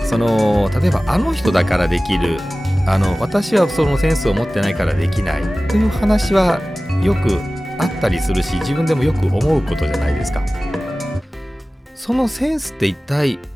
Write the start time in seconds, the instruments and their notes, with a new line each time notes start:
Already playing: synth stab C#3 A3 C#4 E4 G#4, analog synth pad E3 F#3 F#4, ney D5
0.00 marimba C#4, shaker
0.12 ney C#5, cross-stick, low conga, shaker
0.26 marimba C#3, shaker
0.38 marimba B3, closed hi-hat, shaker
0.53 analog synth bass F#2, kick, shaker
0.65 analog synth bass F#2, ney E5, shaker
0.80 shaker
0.91 marimba E3, ney D5, kick, closed hi-hat, low conga, shaker
1.06 analog synth bass B1, shaker
1.18 marimba F#3, ney C#5, shaker
1.33 shaker
1.44 analog synth bass F#2, synth stab A3 C#4 E4 G#4, cross-stick, closed hi-hat, shaker
1.59 marimba C#4, shaker
1.70 analog synth bass F#1, analog synth pad C#3 B3 F#4, marimba F#3, synth stab B3 C#4 F#4 B4, ney G#5, kick, shaker
1.86 shaker
1.97 kick, closed hi-hat, shaker
2.11 analog synth bass E1, marimba C#4, shaker
2.24 cross-stick, low conga, shaker
2.38 marimba C#3, shaker
2.50 marimba B3, ney F#5 G#5, closed hi-hat, shaker
2.65 analog synth bass F#2, shaker
2.77 ney G#5, kick, shaker
2.82 ney F#5
2.92 shaker
3.04 analog synth bass C#2, marimba E3, closed hi-hat, low conga, shaker
3.18 shaker
3.30 marimba F#3, shaker
3.45 shaker
3.57 synth stab B3 C#4 F#4 B4, ney E5, cross-stick, closed hi-hat, shaker
3.71 marimba C#4, shaker
3.82 analog synth bass F#1, synth stab C#3 B3 F#4, kick, low conga, shaker
3.86 synth stab B4
3.97 marimba C#3, shaker
4.10 marimba B3, closed hi-hat, shaker
4.24 analog synth bass E1, shaker
4.37 ney D5, cross-stick, shaker
4.51 shaker
4.63 marimba E3, closed hi-hat, low conga, shaker
4.77 analog synth bass F#2, kick, shaker
4.90 marimba F#3, ney C#5, shaker
5.04 shaker
5.16 analog synth bass F#1, kick, closed hi-hat, shaker
5.29 marimba C#4, shaker
5.43 ney E5, low conga, shaker
5.56 analog synth bass C#2, marimba C#3, shaker
5.68 synth stab B3 C#4 F#4 B4, marimba B3, cross-stick, closed hi-hat, shaker
5.84 shaker
5.93 analog synth bass F#1, synth stab B3 C#4 F#4 B4, ney F#5, kick, shaker
6.11 shaker
6.22 marimba E3, kick, closed hi-hat, low conga, shaker
6.36 analog synth bass E1, shaker
6.49 marimba F#3, ney D5, cross-stick, shaker
6.64 shaker
6.75 ney E5, closed hi-hat, shaker
6.89 analog synth bass F#2, marimba C#4, shaker
7.01 ney F#5, kick, low conga, shaker
7.16 marimba C#3, shaker
7.28 analog synth bass C#2, marimba B3, closed hi-hat, shaker
7.44 shaker
7.56 shaker
7.70 shaker
7.81 marimba E3, synth stab B3 C#4 F#4 B4, cross-stick, closed hi-hat, low conga, shaker
7.97 shaker
8.07 analog synth bass F#1, marimba F#3, synth stab B3 C#4 F#4 B4, kick, shaker
8.23 shaker
8.35 closed hi-hat, shaker
8.49 analog synth bass E1, marimba C#4, kick, shaker
8.61 cross-stick, low conga, shaker
8.75 marimba C#3, shaker
8.87 marimba B3, closed hi-hat, shaker
9.02 analog synth bass F#2, kick, shaker
9.14 high tom, shaker
9.28 high tom, shaker
9.41 analog synth bass F#1, marimba C#4, kick, closed hi-hat, low conga, shaker
9.55 mid tom, shaker
9.67 marimba E3, ney E5, mid tom, shaker
9.81 analog synth bass C#2, shaker
9.93 synth stab B3 C#4 F#4 B4, cross-stick, closed hi-hat, mid tom, shaker
10.08 marimba F#3, mid tom, shaker
10.19 analog synth bass F#1, synth stab C#3 A3 E4, analog synth pad E3 A3 F#4, marimba F#3, ney F#5, kick, shaker
10.23 synth stab G#4
10.35 shaker
10.47 kick, closed hi-hat, shaker
10.61 analog synth bass E1, marimba C#4, shaker
10.74 ney D5, cross-stick, low conga, shaker
10.88 marimba C#3, shaker
11.00 marimba B3, closed hi-hat, shaker
11.15 analog synth bass F#2, shaker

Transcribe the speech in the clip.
その例えばあの人だからできるあの私はそのセンスを持ってないからできないという話はよくあったりするし自分でもよく思うことじゃないですか。そのセンスって一体